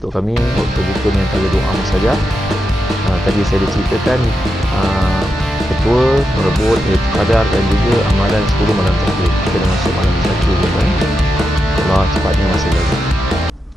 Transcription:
0.37 C2 C3 G3 C4, kick, open hi-hat
0.56 C2 C3 G3 C4, snare
0.66 kick
0.75 C2 C3 G3 C4, kick, open hi-hat
0.94 C2 C3 G3 C4, snare
1.13 C2 C3 G3 C4, kick, open hi-hat
1.34 C2 C3 G3 C4, snare
1.52 C2 C3 G3 C4, kick, open hi-hat
1.72 G1 G2 D3 G3, snare
1.92 G1 G2 D3 G3, kick, open hi-hat
2.11 G1 G2 D3 G3, snare
2.21 kick
2.30 G1 G2 D3 G3, kick, open hi-hat
2.50 G1 G2 D3 G3, snare
2.69 G1 G2 D3 G3, kick, open hi-hat
2.88 G1 G2 D3 G3, snare
3.07 G1 G2 D3 G3, kick, open hi-hat
3.27 F1 F2 C3 F3, snare
3.46 F1 F2 C3 F3, kick, open hi-hat
3.66 F1 F2 C3 F3, snare
3.76 kick
3.85 F1 F2 C3 F3, kick, open hi-hat
4.04 F1 F2 C3 F3, snare
4.23 F1 F2 C3 F3, kick, open hi-hat
4.44 F1 F2 C3 F3, snare
4.62 F1 F2 C3 F3, kick, open hi-hat
4.82 D2 D3 A3 D4, snare
5.01 D2 D3 A3 D4, kick, open hi-hat
5.20 D2 D3 A3 D4, snare
5.30 kick
5.39 D2 D3 A3 D4, kick, open hi-hat
5.58 D2 D3 A3 D4, snare
5.77 D2 D3 A3 D4, kick, snare
5.96 D2 D3 A3 D4
6.17 D2 D3 A3 D4, kick, snare
6.35 D3 A3 D4, snare
6.54 C2 C3 G3 C4, kick, crash
6.74 C2 C3 G3 C4, snare
6.94 C2 C3 G3 C4, kick, ride
7.12 E2 C3 G3 C4, snare
7.32 C2 C3 G3 C4, kick, ride
7.51 C2 C3 G3 C4, snare
7.70 A1 C3 G3 C4, kick, ride
7.90 G1 G2 D3 G3, snare
8.09 G1 G2 D3 G3, kick, ride
8.28 G2 D3 G3, snare
8.48 G1 G2 D3 G3, kick, ride
8.66 G1 G2 D3 G3, snare
8.85 G1 G2 D3 G3, kick, ride
9.04 G2 D3 G3, snare
9.23 G1 G2 D3 G3, kick, ride
9.42 F1 F2 C3 F3
9.47 snare
9.62 F1 F2 C3 F3, kick, crash
9.82 F1 F2 C3 F3, snare
10.01 F1 F2 C3 F3, kick, ride
10.22 A1 F2 C3 F3, snare
10.40 F1 F2 C3 F3, kick, ride
10.59 F1 F2 C3 F3
10.63 snare
10.79 E2 F2 C3 F3, kick, ride
10.98 D2 D3 A3 D4, snare
11.17 D2 D3 A3 D4, kick, ride
11.36 D3 A3 D4, snare
11.55 D2 D3 A3 D4, kick, ride
11.75 D2 D3 A3 D4, snare
11.94 D2 D3 A3 D4, kick, ride
12.14 D3 A3 D4, snare
12.34 G2 D3 A3 D4, kick, ride
12.52 D2 D3 A3 D4, snare
12.71 C2 C3 G3 C4, kick, crash
12.91 C2 C3 G3 C4, snare
13.10 C2 C3 G3 C4, kick, ride
13.30 E2 C3 G3 C4, snare

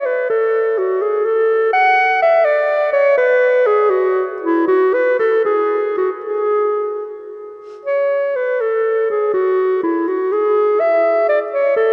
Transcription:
0.06 B4
0.30 A4
0.78 F#4
1.02 G#4
1.25 A4
1.73 F#5
2.22 E5
2.45 D5
2.93 C#5
3.18 B4
3.67 G#4
3.90 F#4
4.42 E4
4.68 F#4
4.94 B4
5.19 A4
5.45 G#4
5.97 F#4
6.25 G#4
7.85 C#5
8.36 B4
8.61 A4
9.10 G#4
9.34 F#4
9.83 E4
10.08 F#4
10.32 G#4
10.80 E5
11.29 D5
11.52 C#5
11.76 A4

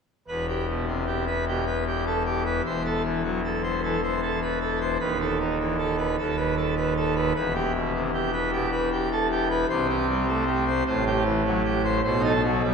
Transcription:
0.28 E1 E2 B4
0.48 G4
0.67 B2
0.87 C3
1.07 G4
1.27 B4
1.48 B2 G4
1.67 B4
1.87 G4
2.06 A4
2.26 G4
2.45 B4
2.66 E1 E2 C5
2.85 A4
3.05 E3
3.24 F#3
3.45 A4
3.63 C5
3.83 E3 A4
4.03 C5
4.22 A4
4.42 B4
4.61 A4
4.81 C5
5.00 D#1 D#2 B4
5.20 A4
5.39 D#3
5.59 E3
5.78 A4
5.98 B4
6.18 D#1 D#2 A4
6.37 B4
6.57 A4
6.77 B4
6.97 A4
7.16 B4
7.35 E1 E2 B4
7.55 G4
7.74 B2
7.94 C3
8.13 G4
8.33 B4
8.53 B2 G4
8.72 B4
8.92 G4
9.12 A4
9.31 G4
9.50 B4
9.69 C2 C3 C5
9.89 G4
10.08 G3
10.28 A3
10.47 G4
10.67 C5
10.87 A1 A2 C5
11.06 G4
11.25 E3
11.46 F#3
11.65 G4
11.84 C5
12.04 B1 B2 C5
12.19 D#4
12.24 A4
12.44 F#3
12.64 G3

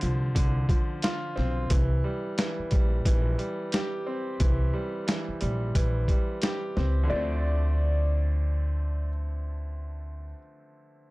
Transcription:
Already playing: D3 F3 C4 F4
0.01 C2 F3, closed hi-hat
0.35 C2 D3, kick, closed hi-hat
0.69 F3, kick, closed hi-hat
1.02 F4, snare, closed hi-hat
1.36 B1 C4, snare
1.70 C2 E3, kick, closed hi-hat
2.04 G3
2.38 E3, snare, closed hi-hat
2.59 muted upright bass stroke
2.71 A#1 G3, kick, closed hi-hat
3.05 A#1 E3, kick, closed hi-hat
3.38 G3, closed hi-hat
3.72 G4, snare, closed hi-hat
4.07 C4
4.40 C2 E3, kick, closed hi-hat
4.74 G3
5.07 E3, snare, closed hi-hat
5.29 muted upright bass stroke
5.41 A#1 G3, closed hi-hat
5.75 A#1 E3, kick, closed hi-hat
6.08 G3, kick, closed hi-hat
6.42 G4, snare, closed hi-hat
6.76 C#2 C4, snare
7.03 D3
7.08 D2 F3 A3 D5
7.16 C4

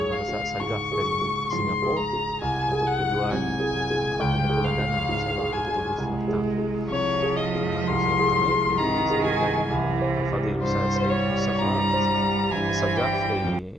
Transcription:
Already playing: C#2 G#2 F3 G#3 G#4 C#5
0.12 F5
0.28 G#3
0.60 G#2 C#6
0.92 G#4
1.22 G#3
1.51 G#2 F3 C6
1.82 G#4
1.96 A#5
2.13 G#3
2.41 C2 G#5
2.72 G#4
2.87 F#5
3.01 G#3
3.31 C3 F#3 G#5
3.60 G#4
3.91 G#3
4.20 C#2 G5
4.49 G#4
4.64 F5
4.79 G#3
5.09 G#2 G#3
5.38 G#4
5.53 G#5
5.68 G#3
5.97 C2 G#3
6.28 G#4
6.58 G#3
6.89 C3 F3 C#5
7.23 G#4
7.36 D#5
7.55 G#3
7.87 C2 C6
8.19 G#4
8.50 G#3
8.78 C3 D#3 A#5
9.10 G#4
9.24 G#5
9.41 G#3
9.70 C2 E3
10.01 C5
10.32 G3
10.62 G2 G3 C5
10.96 C5
11.09 C#5
11.30 G3
11.59 G2 A#5
11.93 C5
12.22 G3
12.50 G2 E3 G#5
12.82 C5
12.97 G5
13.12 G3
13.44 F2 F3

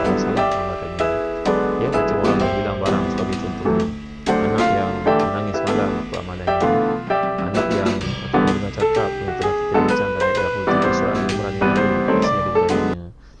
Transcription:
Already playing: E2 E4 G4 B4 E5
0.04 D3 F#3 G3 B3, hi-hat pedal
0.37 G4 D5 E5 G5, ride
0.51 ride
0.98 E2 E4 G#4 B4 E5, kick, ride
1.45 D3 F#3 G#3 B3 D4 G#4 B4 D5, ride
1.92 B1 E4 G#4 B4 E5, hi-hat pedal, high tom
2.08 high tom
2.23 C3 E3 G3 B3, snare
2.39 A1 G4 C5 E5 G5, kick, crash
2.86 C3 E3 G3 B3, hi-hat pedal, ride
3.18 ride
3.32 ride
3.65 C3 E3 F#3 A3
3.79 D2, kick, ride
4.26 C3 D3 F#3 A3 F#4 C5 D5 F#5, hi-hat pedal, ride
4.58 F4 F5, snare, ride
4.74 F#1
5.05 D3 E3 A3 D4 G4 D5 E5 G5
5.19 G1, kick, ride
5.54 E4 G4 B4 E5
5.67 D3 E3 A3 B3, hi-hat pedal, ride
6.13 ride
6.47 G4 D5 E5 G5
6.60 B1 D3 E3 A3 B3 F4 F5, kick, ride
7.07 G4 D5 E5 G5, high tom
7.23 high tom
7.38 high tom
7.54 E4 G4 B4 E5, snare, hi-hat pedal
7.70 snare
7.85 G2, snare
8.01 C2, kick, crash
8.33 D3 E3 G3 B3
8.47 hi-hat pedal, ride
8.80 A4, ride
8.94 G4, ride
9.28 F#4
9.39 E2 G4, kick, ride
9.44 G#4
9.74 D3 F#3 G#3 B3 A4
9.88 B4, hi-hat pedal, ride
10.20 C5, ride
10.35 B4, ride
10.67 C3 E3 G3 B3 D5
10.82 A1 C5, kick, ride
11.14 E4, snare
11.29 G4, hi-hat pedal, ride
11.61 C3 E3 G3 B3 B4
11.75 F#1 C5, ride
12.07 D#3 G3 A3 C4 C#5
12.22 F1 D5, kick, ride
12.55 A4
12.68 D3 F#3 G#3 B3, hi-hat pedal, ride

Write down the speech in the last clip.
para salaf mengamalkannya. Ya macam orang yang hilang barang sebagai contohnya. Anak yang menangis malam apa amalannya anak yang tak mau dengar cakap yang telah kita bincangkan ayat 83 surah Ali Imran yang lalu kat sini ada huraiannya.